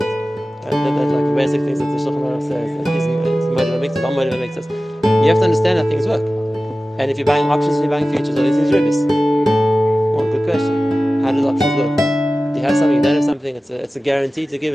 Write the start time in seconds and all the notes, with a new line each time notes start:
Already playing: A2 A4
0.01 B4
0.37 A4
0.72 D3 A4
1.10 F#4
1.45 F#4
1.80 A4
2.51 A4
2.85 E3 B4
3.25 G#4
3.58 D5
3.96 C#5
4.31 B4
4.70 G#4
5.03 A2 A4
5.79 E4
6.54 A4
7.27 D3 A4
8.01 E4
8.36 D4 C#5
8.72 B4
9.09 A4
9.46 A2 A4
10.19 E4
10.54 C#4
10.91 E4
11.27 A4
11.60 D3 F#5
11.98 E5
12.69 D4 C#5
13.03 D5